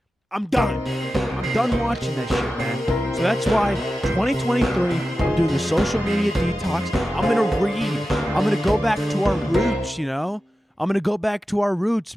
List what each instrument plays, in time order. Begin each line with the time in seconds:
0.55 fingered electric bass C2, grand piano C3 C4 D#4 A#4, clean electric guitar A#3 D#4 G4 C5, string section A#4 D#5 G5 C6, kick, closed hi-hat, cowbell
0.73 muted clean electric guitar stroke
0.85 fingered electric bass C3, muted clean electric guitar stroke, open hi-hat
1.01 clean electric guitar A#3 D#4 G4 C5
1.14 fingered electric bass C2, muted clean electric guitar stroke, kick, snare, clap, closed hi-hat, cowbell
1.30 fingered electric bass C2, clean electric guitar A#3 D#4 G4 D5
1.43 fingered electric bass C3, clean electric guitar A#3 D#4 G4 C5, open hi-hat
1.60 muted clean electric guitar stroke
1.72 fingered electric bass C2, clean electric guitar A#3 D#4 G4 C5, kick, closed hi-hat, cowbell
1.89 muted clean electric guitar stroke
2.01 fingered electric bass C3, muted clean electric guitar stroke, open hi-hat
2.17 clean electric guitar A#3 D#4 G4 C5
2.30 fingered electric bass C2, muted clean electric guitar stroke, kick, snare, clap, closed hi-hat, cowbell
2.46 muted clean electric guitar stroke
2.59 fingered electric bass C3, clean electric guitar A#3 D#4 G4 C5, open hi-hat
2.75 muted clean electric guitar stroke
2.87 fingered electric bass C2, grand piano C3 C4 E4 A#4, string section E5, muted clean electric guitar stroke, kick, closed hi-hat, cowbell
3.04 clean electric guitar A#3 E4 G4 C5
3.16 fingered electric bass C3, clean electric guitar A#3 E4 G4 D5, open hi-hat
3.32 muted clean electric guitar stroke
3.46 fingered electric bass C2, muted clean electric guitar stroke, kick, snare, clap, closed hi-hat, cowbell
3.62 fingered electric bass C2, clean electric guitar A#3 E4 G4 C5
3.75 fingered electric bass C3, open hi-hat
3.91 muted clean electric guitar stroke
4.03 fingered electric bass C2, clean electric guitar A#3 E4 G4 C5, kick, closed hi-hat, cowbell
4.20 muted clean electric guitar stroke
4.32 fingered electric bass C3, muted clean electric guitar stroke, open hi-hat
4.49 clean electric guitar A#3 E4 G4 C5
4.61 fingered electric bass C2, kick, snare, clap, closed hi-hat, cowbell
4.89 fingered electric bass C3, clean electric guitar A#3 E4 G4 D5, open hi-hat
5.06 clean electric guitar A#3 E4 G4 C5
5.18 fingered electric bass F1, grand piano F3 C4 D#4 G#4, clean electric guitar G#3 D#4 F4 C5, string section G#4 D#5 F5, kick, closed hi-hat, cowbell
5.35 muted clean electric guitar stroke
5.48 fingered electric bass F2, muted clean electric guitar stroke, open hi-hat
5.64 clean electric guitar G#3 D#4 F4 C5
5.77 fingered electric bass F1, muted clean electric guitar stroke, kick, snare, clap, closed hi-hat, cowbell
5.93 fingered electric bass F1, clean electric guitar G#3 D#4 F4 D5
6.06 fingered electric bass F2, clean electric guitar G#3 D#4 F4 C5, open hi-hat
6.22 muted clean electric guitar stroke
6.35 fingered electric bass F1, clean electric guitar G#3 D#4 F4 C5, kick, closed hi-hat, cowbell
6.52 muted clean electric guitar stroke
6.64 fingered electric bass F2, muted clean electric guitar stroke, open hi-hat
6.81 clean electric guitar G#3 D#4 F4 C5
6.93 fingered electric bass F1, muted clean electric guitar stroke, kick, snare, clap, closed hi-hat, cowbell
7.10 muted clean electric guitar stroke
7.21 grand piano D3 C4 F4 G#4, fingered electric bass D3, clean electric guitar G#3 D4 F4 C5, string section D5, open hi-hat
7.39 muted clean electric guitar stroke
7.52 muted clean electric guitar stroke, kick, closed hi-hat, cowbell
7.68 clean electric guitar G#3 D4 F4 C5
7.80 fingered electric bass D3, clean electric guitar G#3 D4 F4 D5, open hi-hat
7.97 muted clean electric guitar stroke
8.10 fingered electric bass D2, kick, snare, clap, closed hi-hat, cowbell
8.26 fingered electric bass D2, clean electric guitar G#3 D4 F4 C5
8.39 fingered electric bass D3, muted clean electric guitar stroke, open hi-hat
8.55 muted clean electric guitar stroke
8.67 fingered electric bass D2, muted clean electric guitar stroke, kick, closed hi-hat, cowbell
8.84 muted clean electric guitar stroke
8.96 fingered electric bass D3, clean electric guitar G#3 D4 F4 C5, open hi-hat
9.13 muted clean electric guitar stroke
9.26 fingered electric bass D2, muted clean electric guitar stroke, kick, snare, cowbell
9.41 muted clean electric guitar stroke, high tom
9.54 fingered electric bass C2, string section C3 C4 A#4 E5, grand piano C3 C4 E4 A#4, clean electric guitar A#3 E4 G4 C5, kick, crash, cowbell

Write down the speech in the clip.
I'm done. I'm done watching that shit, man. So that's why 2023, I'm doing a social media detox. I'm going to read. I'm going to go back to our roots, you know? I'm going to go back to our roots.